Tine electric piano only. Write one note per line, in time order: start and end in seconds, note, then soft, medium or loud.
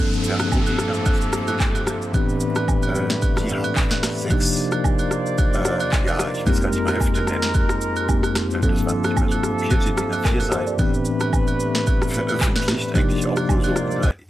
0.00 2.09 G2 medium
0.00 2.10 F3 medium
0.00 2.10 A#3 medium
0.00 2.10 C4 medium
0.00 2.11 D4 medium
0.00 2.11 A4 medium
2.13 4.26 A2 medium
2.13 4.26 E3 medium
2.13 4.26 B3 medium
2.13 4.27 C4 medium
2.13 4.27 D4 medium
2.13 4.27 G4 medium
4.29 6.42 C3 medium
4.29 6.42 F3 medium
4.29 6.42 A#3 medium
4.29 6.43 D4 medium
4.29 6.43 D#4 medium
4.29 6.43 G4 medium
6.45 8.05 F2 medium
6.45 6.53 G3 medium
6.45 8.05 A#3 medium
6.45 8.06 C4 medium
6.45 8.06 D#4 medium
6.45 8.06 G4 medium
6.52 8.07 G#3 medium
8.08 8.62 F2 medium
8.08 8.63 G#3 soft
8.08 8.61 A#3 medium
8.08 8.62 C4 soft
8.08 8.63 D#4 soft
8.08 8.63 G4 medium
8.61 10.74 G2 medium
8.61 10.74 F3 medium
8.61 10.75 A#3 medium
8.61 10.75 C4 medium
8.61 10.75 D4 medium
8.61 10.22 A4 medium
10.25 10.51 A#4 medium
10.52 10.66 C5 medium
10.67 10.93 D5 medium
10.77 12.90 A2 medium
10.77 12.91 E3 medium
10.77 12.91 B3 medium
10.77 12.91 C4 medium
10.77 12.92 D4 medium
10.77 12.92 G4 medium
12.94 14.11 C3 medium
12.94 14.11 F3 medium
12.94 14.11 A#3 medium
12.94 14.11 D4 medium
12.94 14.11 D#4 medium
12.94 14.11 G4 medium